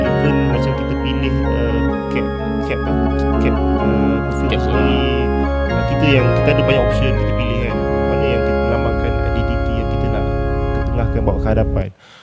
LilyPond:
<<
  \new Staff \with { instrumentName = "Pipe organ" } { \time 4/4 \key des \major \tempo 4 = 62 <ges' bes' des''>16 bes'16 c''4 bes'8 aes'4 <a des' ges'>16 aes'16 f'16 ges'16 | <aes des' f'>8. ges'16 <des' f' aes'>8. des''16 <bes' des'' f''>8 <aes' c'' ees''>8. des''16 c''8 | <f' aes' des''>2. r4 | }
  \new Staff \with { instrumentName = "Pipe organ" } { \clef bass \time 4/4 \key des \major << { des16 des'16 bes16 des'16 bes16 des'16 bes16 des'16 des16 des'16 a16 des'16 r16 des'16 a16 des'16 | des16 des'16 aes16 des'16 aes16 des'16 aes16 des'16 bes,16 des'16 f'16 des'16 aes,16 aes16 ees'16 aes16 | <des aes des'>4 aes,4 des,2 | } \\ { des,2 des,2 | des,2 bes,,4 aes,,4 | des,4 aes,,4 des,,2 | } >> }
>>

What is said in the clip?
Even macam kita pilih uh, cap cap apa? Cap uh, perfume Cap sendiri. Uh, kita yang kita ada banyak option kita pilih kan. Mana yang kita melambangkan identiti yang kita nak ketengahkan bawa ke hadapan.